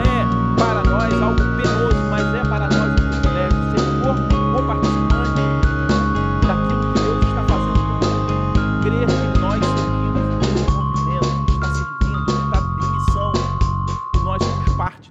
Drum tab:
RD |x-x-x-x-x-x-x-x-|x-xxx-x-x-x-x-xx|x-x-x-x-x-x-x-x-|x-xxx-x-x-x-x-x-|
HH |--------------o-|p---------------|----------------|----------------|
SD |----o--o----o---|----o--o----o---|----o--o----o---|----o-------o---|
BD |o-----o---o---o-|------o-o-o-----|o-----o---o-----|o-----o-o-o-----|

RD |x-x-x-x---------|----------------|----------------|
HH |----------------|x-x-x-x-x-x-x-x-|x-x-x-x-x-x-x-x-|
SD |----o--ooo----oo|----o--o----o---|----o-------o---|
BD |o-----o---------|o-----o---o---o-|--o---o---o---o-|